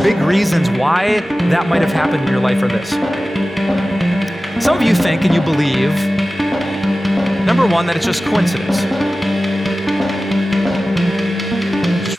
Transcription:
0.08 12.16 G3 medium
0.08 0.30 G3 medium
0.08 12.16 D4 medium
0.08 7.03 A#4 medium
0.08 ride medium
0.21 snare soft
0.30 0.35 G3 medium
0.30 ride medium
0.43 0.47 G3 medium
0.52 0.64 F3 medium
0.52 ride medium
0.65 0.74 G3 medium
0.75 ride medium
0.96 ride medium
1.08 1.14 A#3 medium
1.18 ride medium
1.30 1.39 D4 medium
1.30 ride soft
1.39 1.51 F3 medium
1.39 ride medium
1.61 ride medium
1.73 1.80 G3 medium
1.73 snare medium
1.83 1.88 G3 medium
1.83 ride medium
1.95 snare soft
2.04 2.26 D4 medium
2.04 ride medium
2.18 ride soft
2.26 2.69 G3 medium
2.26 ride medium
2.48 ride medium
2.70 2.75 G3 medium
2.70 ride medium
2.82 ride soft
2.92 3.34 D4 medium
2.92 ride medium
3.02 snare soft
3.13 ride medium
3.26 ride soft
3.35 3.43 G3 medium
3.35 ride medium
3.57 3.78 G3 medium
3.57 ride medium
3.69 snare soft
3.78 3.83 G3 medium
3.78 ride medium
3.91 3.95 G3 medium
4.00 4.12 F3 medium
4.00 ride medium
4.13 4.22 G3 medium
4.22 ride medium
4.44 ride medium
4.56 4.62 A#3 medium
4.65 snare medium
4.65 ride medium
4.78 4.86 D4 medium
4.87 4.99 F3 medium
4.87 ride medium
5.00 snare loud
5.00 ride medium
5.21 5.27 G3 medium
5.21 ride medium
5.30 5.35 G3 medium
5.30 snare medium
5.30 ride medium
5.52 5.73 D4 medium
5.52 ride medium
5.65 ride soft
5.74 6.17 G3 medium
5.74 ride medium
5.97 ride medium
6.18 6.22 G3 medium
6.18 ride medium
6.31 ride soft
6.39 6.82 D4 medium
6.39 ride medium
6.52 snare soft
6.61 ride medium
6.74 ride soft
6.83 6.91 G3 medium
6.83 ride medium
7.05 7.25 G3 medium
7.05 12.16 G4 medium
7.05 ride medium
7.17 snare soft
7.26 7.31 G3 medium
7.26 ride medium
7.39 7.42 G3 medium
7.48 7.60 F3 medium
7.48 ride medium
7.61 7.70 G3 medium
7.70 ride medium
7.92 ride medium
8.04 8.10 A#3 medium
8.13 ride medium
8.26 8.34 D4 medium
8.26 ride soft
8.35 8.47 F3 medium
8.35 ride medium
8.56 ride medium
8.69 8.75 G3 medium
8.69 snare soft
8.78 8.83 G3 medium
8.78 ride medium
8.91 snare soft
9.00 9.21 D4 medium
9.00 ride medium
9.13 ride soft
9.22 9.65 G3 medium
9.22 ride medium
9.44 ride medium
9.65 9.70 G3 medium
9.65 ride medium
9.78 ride soft
9.87 10.30 D4 medium
9.87 ride medium
10.00 snare soft
10.09 ride medium
10.22 ride soft
10.31 10.39 G3 medium
10.31 ride medium
10.52 10.73 G3 medium
10.52 ride medium
10.65 snare soft
10.74 10.79 G3 medium
10.74 ride medium
10.86 10.90 G3 medium
10.96 11.07 F3 medium
10.96 ride medium
11.08 11.17 G3 medium
11.19 ride medium
11.39 ride medium
11.51 11.58 A#3 medium
11.62 ride medium
11.73 11.82 D4 medium
11.73 ride soft
11.83 11.95 F3 medium
11.83 ride medium
12.05 ride medium

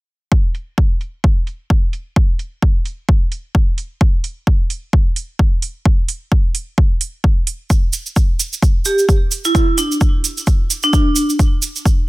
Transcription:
0.32 kick loud
0.55 open hi-hat loud
0.78 kick loud
1.01 open hi-hat medium
1.24 kick loud
1.47 open hi-hat medium
1.70 kick loud
1.93 open hi-hat loud
2.16 kick loud
2.39 open hi-hat loud
2.62 kick loud
2.85 open hi-hat loud
3.09 kick loud
3.32 open hi-hat loud
3.55 kick loud
3.78 open hi-hat loud
4.01 kick loud
4.24 open hi-hat loud
4.47 kick loud
4.70 open hi-hat loud
4.93 kick loud
5.16 open hi-hat loud
5.39 kick loud
5.62 open hi-hat loud
5.85 kick loud
6.08 open hi-hat loud
6.32 kick loud
6.55 open hi-hat loud
6.78 kick loud
7.01 open hi-hat loud
7.24 kick loud
7.47 open hi-hat loud
7.70 kick loud
7.70 cabasa soft
7.93 open hi-hat loud
7.93 cabasa medium
8.06 cabasa soft
8.16 kick loud
8.16 cabasa soft
8.39 open hi-hat medium
8.39 cabasa medium
8.53 cabasa medium
8.62 kick loud
8.62 cabasa soft
8.85 9.03 G4 medium
8.85 open hi-hat medium
8.85 cabasa medium
8.98 cabasa soft
9.09 kick loud
9.09 cabasa soft
9.31 open hi-hat loud
9.31 cabasa medium
9.44 9.76 E4 medium
9.44 cabasa soft
9.55 kick loud
9.55 cabasa soft
9.78 9.95 D4 medium
9.78 open hi-hat loud
9.78 cabasa medium
9.92 cabasa soft
10.01 kick loud
10.01 cabasa soft
10.24 open hi-hat medium
10.24 cabasa medium
10.37 cabasa soft
10.47 kick loud
10.47 cabasa soft
10.70 open hi-hat medium
10.70 cabasa medium
10.83 11.30 D4 medium
10.83 cabasa soft
10.93 kick loud
10.93 cabasa soft
11.16 open hi-hat loud
11.16 cabasa medium
11.29 cabasa soft
11.39 kick loud
11.39 cabasa soft
11.62 open hi-hat loud
11.62 cabasa medium
11.76 cabasa soft
11.85 kick loud
11.85 cabasa soft

